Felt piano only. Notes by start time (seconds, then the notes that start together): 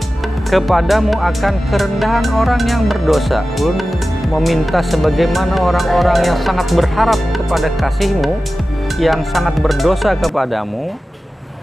Already playing: A3 C4
0.24 A3
0.42 C4
0.56 D4
1.13 A#3
2.24 C4
3.13 C4
3.57 G3
4.68 F3
4.87 A3
5.35 C3
5.54 E3
6.91 E3
8.68 D3
10.02 G3
10.20 A#3